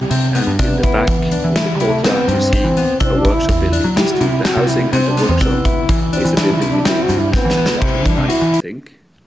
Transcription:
Already playing: french horn G3
0.10 picked electric bass C3, clean electric guitar C4, closed hi-hat
0.35 clean electric guitar B3, closed hi-hat
0.47 picked electric bass G2
0.59 picked electric bass C3, french horn B3, clean electric guitar D4, kick, closed hi-hat
0.83 clean electric guitar E4, kick, closed hi-hat
1.07 picked electric bass E3, kick, closed hi-hat
1.31 clean electric guitar D4, closed hi-hat
1.44 picked electric bass E3
1.56 french horn A3, clean electric guitar E4, snare, closed hi-hat
1.72 french horn G3
1.80 picked electric bass C3, clean electric guitar E4, closed hi-hat
1.88 french horn A3
2.04 french horn B3, clean electric guitar C4, snare, closed hi-hat
2.28 picked electric bass G2, french horn C4, closed hi-hat
2.53 clean electric guitar C4, kick, closed hi-hat
2.64 picked electric bass E3
2.77 clean electric guitar B3, closed hi-hat
3.00 picked electric bass C3, french horn C4, clean electric guitar D4, vibraphone E4, kick, closed hi-hat, shaker
3.17 french horn D4
3.25 clean electric guitar E4, kick, closed hi-hat
3.33 french horn E4
3.49 picked electric bass E2, kick, snare, closed hi-hat
3.72 clean electric guitar D4, closed hi-hat
3.84 picked electric bass F#3
3.96 clean electric guitar E4, french horn G4, snare, closed hi-hat, shaker
4.13 french horn F#4
4.20 picked electric bass C3, clean electric guitar E4, closed hi-hat
4.29 french horn E4
4.44 clean electric guitar C4, french horn F#4, snare, closed hi-hat
4.56 picked electric bass C3
4.69 french horn E4, closed hi-hat, shaker
4.93 picked electric bass C3, french horn C4, clean electric guitar C4, vibraphone C4, closed hi-hat
5.09 french horn D4
5.17 clean electric guitar B3, snare, closed hi-hat
5.25 picked electric bass E2, french horn C4
5.41 picked electric bass C3, french horn B3, clean electric guitar D4, vibraphone E4, kick, closed hi-hat, shaker
5.65 clean electric guitar E4, kick, closed hi-hat
5.89 picked electric bass E3, kick, closed hi-hat
6.13 french horn C4, clean electric guitar D4, closed hi-hat
6.25 picked electric bass E3
6.37 french horn D4, clean electric guitar E4, snare, closed hi-hat, shaker
6.54 french horn E4
6.61 picked electric bass C3, clean electric guitar E4, closed hi-hat
6.71 french horn D4
6.85 clean electric guitar C4, french horn E4, snare, closed hi-hat
7.03 french horn F#4
7.09 picked electric bass G2, closed hi-hat, shaker
7.18 french horn E4
7.32 french horn B3, clean electric guitar C4, kick, snare
7.45 picked electric bass E3
7.50 snare
7.57 clean electric guitar B3, shaker
7.66 snare
7.81 picked electric bass C3, french horn C4, clean electric guitar E4, kick, crash
8.05 picked electric bass E3, french horn D4, kick, closed hi-hat
8.18 picked electric bass C3
8.28 french horn E4, clean electric guitar F#4, closed hi-hat
8.41 picked electric bass E3
8.53 clean electric guitar E4, closed hi-hat

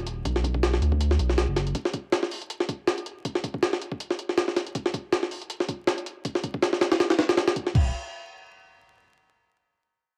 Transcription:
Already playing: sub bass D#1
0.07 closed hi-hat
0.25 sub bass B1, kick, closed hi-hat
0.36 snare
0.44 kick, closed hi-hat
0.54 kick
0.63 snare, closed hi-hat
0.73 snare
0.81 sub bass D2, closed hi-hat
0.92 kick
1.01 closed hi-hat
1.11 snare
1.19 sub bass B1, closed hi-hat
1.29 snare
1.38 snare, closed hi-hat
1.48 sub bass F#1
1.56 snare, closed hi-hat
1.67 closed hi-hat
1.75 kick, closed hi-hat
1.85 snare
1.94 kick, closed hi-hat
2.12 snare, closed hi-hat
2.23 snare
2.31 open hi-hat
2.42 closed hi-hat
2.50 closed hi-hat
2.60 snare
2.69 kick, closed hi-hat
2.87 snare, closed hi-hat
2.98 closed hi-hat
3.06 closed hi-hat
3.25 kick, closed hi-hat
3.35 snare
3.44 kick, closed hi-hat
3.54 kick
3.63 snare, closed hi-hat
3.73 snare
3.82 closed hi-hat
3.92 kick
4.00 closed hi-hat
4.11 snare
4.19 closed hi-hat
4.29 snare
4.38 snare, closed hi-hat
4.48 snare
4.56 snare, closed hi-hat
4.67 closed hi-hat
4.75 kick, closed hi-hat
4.86 snare
4.94 kick, closed hi-hat
5.12 snare, closed hi-hat
5.23 snare
5.31 open hi-hat
5.42 closed hi-hat
5.50 closed hi-hat
5.60 snare
5.69 kick, closed hi-hat
5.87 snare, closed hi-hat
5.98 closed hi-hat
6.06 closed hi-hat
6.25 kick, closed hi-hat
6.35 snare
6.43 kick, closed hi-hat
6.54 kick
6.62 snare, closed hi-hat
6.73 snare
6.81 snare, closed hi-hat
6.92 snare, closed hi-hat
7.00 snare, closed hi-hat
7.10 snare, closed hi-hat
7.19 snare, closed hi-hat
7.29 snare, closed hi-hat
7.37 snare, closed hi-hat
7.48 snare, closed hi-hat
7.56 kick, closed hi-hat
7.67 snare
7.75 sub bass D#1, kick, crash

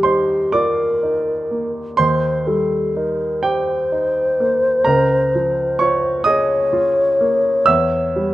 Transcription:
Already playing: grand piano D#2 G3 A#4 A#5, alto flute G4
0.03 grand piano D#4 C5 C6
0.52 grand piano F4 D5 D6, alto flute A#4
1.03 grand piano D#4
1.51 grand piano A#3
1.97 grand piano D#2 C5 C6, alto flute C5
2.47 grand piano G3, alto flute A4
2.96 grand piano D#4, alto flute A#4
3.43 grand piano G4 G5, alto flute C5
3.92 grand piano D#4
4.40 grand piano A#3
4.84 grand piano C#2 A#4 A#5
5.35 grand piano F3
5.79 grand piano F4 C#5 C#6
6.24 grand piano G#4 D#5 D#6, alto flute C#5
6.73 grand piano F4
7.21 grand piano A#3
7.66 grand piano E2 E5 E6
8.16 grand piano G3

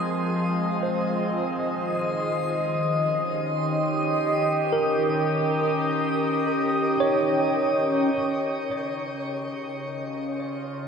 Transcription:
Already playing: ambient pad F3 G#3 C4 D#5, tine electric piano A#4, synth texture C6
0.83 tine electric piano C5
1.38 ambient pad D#3
2.52 ambient pad C#4
2.83 ambient pad G4
4.73 tine electric piano A#4
7.00 tine electric piano C#5
8.15 ambient pad C#3
9.68 ambient pad F4

